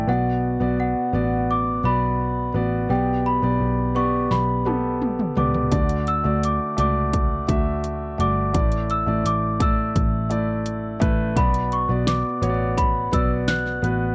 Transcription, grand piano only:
0.00 0.09 D5 medium
0.07 1.10 B2 medium
0.07 0.56 B3 medium
0.07 0.57 F#4 medium
0.07 0.57 D5 medium
0.60 1.09 B3 medium
0.60 1.10 F#4 medium
0.60 1.10 D5 medium
1.13 1.78 B3 medium
1.13 1.79 F#4 medium
1.13 1.79 D5 medium
1.84 2.49 B3 medium
1.84 2.50 F#4 medium
1.84 2.50 D5 medium
2.54 2.87 B3 medium
2.54 2.87 F#4 medium
2.54 2.88 D5 medium
2.89 3.92 B2 medium
2.89 3.38 B3 medium
2.89 3.39 G4 medium
2.89 3.39 D5 medium
3.42 3.91 B3 medium
3.42 3.92 G4 medium
3.42 3.92 D5 medium
3.95 4.61 B3 medium
3.95 4.61 G4 medium
3.95 4.61 D5 medium
4.65 5.31 B3 medium
4.65 5.31 G4 medium
4.65 5.32 A4 medium
5.37 5.69 B3 medium
5.37 5.70 G4 medium
5.37 5.70 D5 medium
5.71 6.74 D3 medium
5.71 6.21 A3 medium
5.71 6.21 F#4 medium
5.71 6.21 D5 medium
6.24 6.73 A3 medium
6.24 6.74 F#4 medium
6.24 6.74 D5 medium
6.77 7.43 A3 medium
6.77 7.43 F#4 medium
6.77 7.43 D5 medium
7.48 8.14 A3 medium
7.48 8.14 F#4 medium
7.48 8.14 E5 medium
8.18 8.51 A3 medium
8.18 8.52 F#4 medium
8.18 8.52 D5 medium
8.53 9.56 A2 medium
8.53 9.03 A3 medium
8.53 9.03 E4 medium
8.53 9.04 D5 medium
9.06 9.56 A3 medium
9.06 9.56 E4 medium
9.06 9.57 D5 medium
9.60 10.25 A3 medium
9.60 10.26 E4 medium
9.60 10.26 D5 medium
10.30 10.95 A3 medium
10.30 10.96 E4 medium
10.30 10.96 D5 medium
11.00 11.33 A3 medium
11.00 11.34 E4 medium
11.00 11.34 B4 medium
11.35 12.38 B2 medium
11.35 11.85 B3 medium
11.35 11.85 F#4 medium
11.35 11.86 D5 medium
11.88 12.38 B3 medium
11.88 12.38 F#4 medium
11.88 12.39 D5 medium
12.42 13.07 B3 medium
12.42 13.07 F#4 medium
12.42 12.49 C#5 medium
12.50 13.11 D5 medium
13.12 13.78 B3 medium
13.12 13.78 F#4 medium
13.12 13.78 D5 medium
13.82 14.14 B3 medium
13.82 14.14 F#4 medium
13.82 14.14 B4 medium

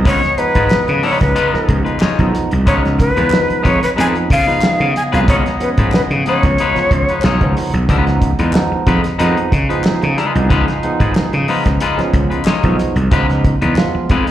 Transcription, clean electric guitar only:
0.05 0.24 G#3 medium
0.05 0.22 D#4 medium
0.05 0.22 F4 medium
0.05 0.22 B4 loud
0.23 muted clean electric guitar stroke soft
0.38 muted clean electric guitar stroke soft
0.55 0.69 G#3 medium
0.55 0.69 D#4 medium
0.55 0.69 F4 medium
0.55 0.69 B4 medium
0.70 muted clean electric guitar stroke soft
0.88 muted clean electric guitar stroke soft
1.02 1.24 G#3 medium
1.02 1.21 D#4 medium
1.02 1.20 F4 loud
1.02 1.19 B4 loud
1.20 muted clean electric guitar stroke soft
1.35 1.54 G#3 medium
1.35 1.55 D#4 medium
1.35 1.55 F4 loud
1.35 1.55 B4 loud
1.68 muted clean electric guitar stroke soft
1.85 1.99 G#3 soft
1.85 1.99 D#4 soft
1.85 1.99 F4 soft
1.85 1.99 B4 medium
2.01 2.31 G#3 medium
2.01 2.32 D#4 medium
2.01 2.32 F4 medium
2.01 2.32 C#5 medium
2.33 muted clean electric guitar stroke soft
2.51 muted clean electric guitar stroke soft
2.66 2.85 G#3 medium
2.66 2.84 D#4 medium
2.66 2.83 F4 loud
2.66 2.82 B4 loud
2.84 muted clean electric guitar stroke medium
2.98 muted clean electric guitar stroke soft
3.16 3.30 G#3 medium
3.16 3.30 D#4 medium
3.16 3.30 F4 medium
3.16 3.30 B4 medium
3.32 muted clean electric guitar stroke soft
3.49 muted clean electric guitar stroke medium
3.63 3.82 G#3 medium
3.63 3.81 D#4 medium
3.63 3.81 F4 medium
3.63 3.80 B4 loud
3.82 muted clean electric guitar stroke soft
3.96 4.15 G#3 medium
3.96 4.16 D#4 medium
3.96 4.16 F4 medium
3.96 4.16 B4 medium
4.30 muted clean electric guitar stroke soft
4.47 4.61 G#3 soft
4.47 4.61 D#4 soft
4.47 4.61 F4 medium
4.47 4.60 B4 medium
4.79 muted clean electric guitar stroke soft
5.12 5.27 G#3 medium
5.12 5.28 D#4 medium
5.12 5.28 F4 medium
5.12 5.28 B4 medium
5.28 5.47 G#3 medium
5.28 5.46 D#4 medium
5.28 5.45 F4 loud
5.28 5.45 B4 medium
5.46 muted clean electric guitar stroke soft
5.61 muted clean electric guitar stroke soft
5.79 5.92 G#3 medium
5.79 5.92 D#4 medium
5.79 5.92 F4 medium
5.79 5.92 B4 medium
5.95 muted clean electric guitar stroke soft
6.13 muted clean electric guitar stroke soft
6.27 6.45 G#3 medium
6.27 6.45 D#4 medium
6.27 6.45 F4 medium
6.27 6.44 B4 medium
6.45 muted clean electric guitar stroke soft
6.60 6.78 G#3 medium
6.60 6.78 D#4 medium
6.60 6.78 F4 loud
6.60 6.78 B4 medium
6.93 muted clean electric guitar stroke soft
7.09 7.23 G#3 soft
7.09 7.23 D#4 soft
7.09 7.23 F4 soft
7.09 7.22 B4 medium
7.24 7.54 G#3 medium
7.24 7.55 D#4 medium
7.24 7.55 F4 medium
7.24 7.55 C#5 medium
7.57 muted clean electric guitar stroke soft
7.75 muted clean electric guitar stroke soft
7.89 8.10 G#3 medium
7.89 8.06 D#4 medium
7.89 8.06 F4 medium
7.89 8.06 B4 loud
8.07 muted clean electric guitar stroke soft
8.23 muted clean electric guitar stroke soft
8.39 8.53 G#3 medium
8.39 8.53 D#4 medium
8.39 8.52 F4 medium
8.39 8.52 B4 medium
8.54 muted clean electric guitar stroke soft
8.72 muted clean electric guitar stroke medium
8.87 9.05 G#3 medium
8.87 9.03 D#4 medium
8.87 9.03 F4 medium
8.87 9.02 B4 loud
9.03 muted clean electric guitar stroke soft
9.18 9.38 G#3 medium
9.18 9.38 D#4 loud
9.18 9.38 F4 medium
9.18 9.38 B4 medium
9.51 muted clean electric guitar stroke soft
9.69 9.83 G#3 soft
9.69 9.83 D#4 soft
9.69 9.83 F4 medium
9.69 9.82 B4 medium
10.02 muted clean electric guitar stroke soft
10.17 10.38 G#3 medium
10.17 10.35 D#4 medium
10.17 10.35 F4 medium
10.17 10.34 B4 medium
10.35 muted clean electric guitar stroke soft
10.49 10.68 G#3 medium
10.49 10.67 D#4 loud
10.49 10.67 F4 loud
10.49 10.66 B4 loud
10.67 muted clean electric guitar stroke medium
10.83 muted clean electric guitar stroke soft
11.00 11.14 G#3 medium
11.00 11.13 D#4 medium
11.00 11.13 F4 medium
11.00 11.13 B4 medium
11.15 muted clean electric guitar stroke soft
11.33 muted clean electric guitar stroke medium
11.48 11.67 G#3 medium
11.48 11.66 D#4 medium
11.48 11.65 F4 medium
11.48 11.65 B4 medium
11.66 muted clean electric guitar stroke soft
11.81 12.00 G#3 loud
11.81 12.00 D#4 loud
11.81 12.00 F4 loud
11.81 12.00 B4 medium
12.13 muted clean electric guitar stroke soft
12.30 12.44 G#3 soft
12.30 12.44 D#4 soft
12.30 12.44 F4 medium
12.30 12.44 B4 medium
12.46 12.76 G#3 medium
12.46 12.77 D#4 medium
12.46 12.77 F4 medium
12.46 12.77 C#5 medium
12.78 muted clean electric guitar stroke soft
12.96 muted clean electric guitar stroke soft
13.11 13.30 G#3 loud
13.11 13.29 D#4 medium
13.11 13.28 F4 loud
13.11 13.28 B4 loud
13.29 muted clean electric guitar stroke medium
13.45 muted clean electric guitar stroke soft
13.61 13.75 G#3 medium
13.61 13.75 D#4 medium
13.61 13.75 F4 medium
13.61 13.75 B4 medium
13.78 muted clean electric guitar stroke soft
13.95 muted clean electric guitar stroke soft
14.11 14.29 G#3 medium
14.11 14.29 D#4 medium
14.11 14.28 F4 medium
14.11 14.28 B4 loud

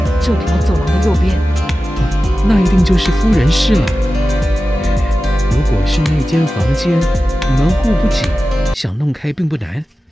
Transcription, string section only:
0.00 6.56 D3 medium
0.00 2.20 F3 medium
0.00 2.20 G#3 medium
0.00 8.74 F4 medium
2.24 6.56 B2 medium
2.24 6.56 G3 medium
6.60 8.74 D#3 medium
6.60 8.74 G#3 medium
6.60 8.74 C4 medium

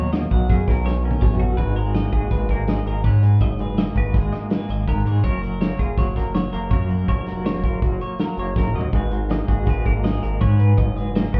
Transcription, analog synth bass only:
0.00 0.27 D#2 loud
0.31 0.48 B1 medium
0.50 0.66 F#2 medium
0.68 1.16 B1 medium
1.22 1.55 A1 loud
1.58 2.07 G#1 loud
2.12 2.29 G#1 medium
2.31 2.48 G#1 medium
2.49 2.82 G#1 medium
2.86 3.02 G#1 medium
3.04 3.37 G#2 loud
3.41 3.90 F#1 loud
3.95 4.12 G#1 medium
4.14 4.31 G#1 medium
4.69 4.86 G#1 medium
4.88 5.04 G#1 loud
5.05 5.22 G#2 medium
5.24 5.74 F#1 loud
5.79 5.96 F#1 medium
5.97 6.14 F#1 medium
6.16 6.49 F#1 medium
6.53 6.70 F#1 medium
6.71 7.04 F#2 loud
7.09 7.58 F1 loud
7.63 7.80 F#1 medium
7.82 7.99 F#1 medium
8.37 8.54 F#1 medium
8.56 8.73 F#1 loud
8.74 8.91 D#2 medium
8.93 9.43 G#1 medium
9.48 9.65 G#1 medium
9.67 9.84 G#1 medium
9.85 10.19 G#1 loud
10.23 10.39 G#1 medium
10.41 10.74 G#2 loud
10.78 11.28 F#1 loud
11.34 11.39 G#1 medium

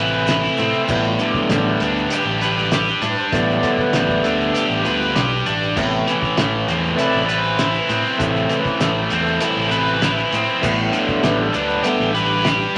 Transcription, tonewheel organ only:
0.00 0.84 C3 medium
0.00 0.84 A3 medium
0.58 0.87 A4 medium
0.88 1.81 G3 medium
0.88 1.81 A3 medium
0.88 1.81 B3 medium
0.88 1.05 G4 loud
1.06 1.13 F4 medium
1.22 1.49 G4 loud
1.54 1.66 A4 loud
1.69 2.24 B4 medium
1.82 2.09 G3 soft
1.82 2.09 A3 soft
1.82 2.09 B3 medium
2.74 2.89 A4 medium
2.90 3.17 B4 medium
3.20 3.26 C5 loud
3.32 4.83 G3 medium
3.32 4.83 A3 medium
3.32 4.82 B3 medium
3.32 3.80 D5 loud
3.80 4.26 B4 loud
4.23 4.66 A4 loud
4.68 4.85 G4 medium
4.83 5.12 G3 soft
4.83 5.12 A3 soft
4.83 5.12 B3 medium
4.83 4.91 F4 medium
4.99 5.28 F4 medium
5.76 6.17 C3 medium
5.76 6.17 A3 medium
5.76 6.17 B3 medium
6.95 7.24 C3 soft
6.95 7.24 A3 soft
6.95 7.24 B4 medium
6.95 7.39 D5 medium
7.36 7.79 C5 medium
7.79 8.21 B4 medium
8.17 8.59 C3 medium
8.17 8.59 A3 medium
8.17 8.61 A4 medium
8.59 8.81 B4 medium
8.80 9.15 A4 medium
9.13 9.21 B4 medium
9.22 9.78 A4 medium
9.69 9.98 C3 medium
9.69 9.98 A3 soft
9.69 9.98 B4 medium
10.61 11.49 G3 medium
10.61 11.49 A3 soft
10.61 11.49 B3 medium
11.26 11.40 B4 loud
11.42 11.56 A4 loud
11.55 11.86 B4 loud
11.83 12.11 G3 medium
11.83 12.11 A3 soft
11.83 12.11 B3 medium
11.83 12.14 A4 loud
12.14 12.76 G4 loud

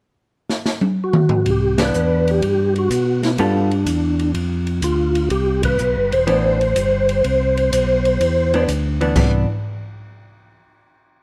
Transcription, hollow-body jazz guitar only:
1.79 2.39 E3 medium
1.79 2.40 B3 medium
1.79 2.40 D4 medium
3.39 3.69 G3 medium
3.39 3.69 B3 soft
3.39 3.69 F4 medium
3.39 3.69 A4 medium
6.27 6.57 E3 medium
6.27 6.57 B3 medium
6.27 6.58 D4 medium
8.54 8.67 E3 medium
8.54 8.68 B3 medium
8.54 8.68 D4 medium
9.01 9.15 E3 medium
9.01 9.15 B3 medium
9.01 9.15 D4 medium
9.16 9.46 E3 medium
9.16 9.46 B3 medium
9.16 9.47 D4 medium

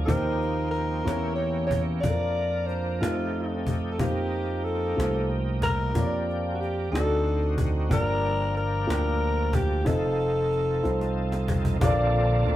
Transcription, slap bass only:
0.08 1.02 D#2 medium
1.06 2.00 E2 medium
2.04 2.98 F2 medium
3.02 3.96 F2 medium
3.99 4.93 F2 medium
4.98 5.92 C2 medium
5.95 6.89 F2 medium
6.93 7.87 D2 medium
7.90 8.85 G1 medium
8.89 9.83 D2 medium
9.86 10.80 F1 medium
10.85 11.78 C2 medium
11.81 12.43 A#1 loud
12.46 12.55 D2 medium

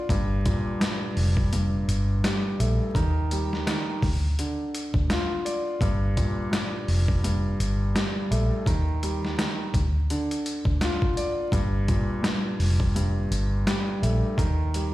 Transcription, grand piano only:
0.00 0.12 D5 medium
0.10 0.78 G2 loud
0.45 1.88 A#2 medium
0.80 1.51 G2 medium
1.52 2.95 G2 medium
2.24 2.95 G3 medium
2.60 2.95 A3 medium
2.95 3.65 D#3 medium
3.32 4.03 G3 medium
3.66 4.02 D#3 medium
4.39 5.81 D3 medium
5.10 5.81 F4 medium
5.45 5.81 D5 medium
5.81 6.50 G2 loud
6.17 7.59 A#2 medium
6.51 7.22 G2 medium
7.24 8.67 G2 medium
7.95 8.66 G3 medium
8.31 8.67 A3 medium
8.66 9.36 D#3 medium
9.03 9.74 G3 medium
9.38 9.74 D#3 medium
10.10 11.53 D3 medium
10.82 11.53 F4 medium
11.17 11.52 D5 medium
11.52 12.21 G2 loud
11.88 13.31 A#2 medium
12.22 12.94 G2 medium
12.95 14.38 G2 medium
13.67 14.38 G3 medium
14.02 14.38 A3 medium
14.37 14.94 D#3 loud
14.75 14.94 G3 medium

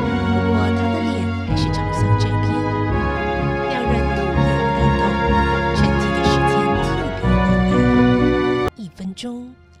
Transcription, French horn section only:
0.03 1.25 F#3 soft
0.03 1.23 C#4 soft
1.49 2.88 D#3 soft
1.49 2.88 B3 soft
2.92 5.73 F3 soft
2.92 5.73 C#4 soft
5.77 6.70 F3 medium
5.77 6.95 C#4 medium
6.74 6.97 E3 medium
7.24 7.68 F#3 medium
7.73 8.19 B3 medium
8.20 8.66 D4 medium

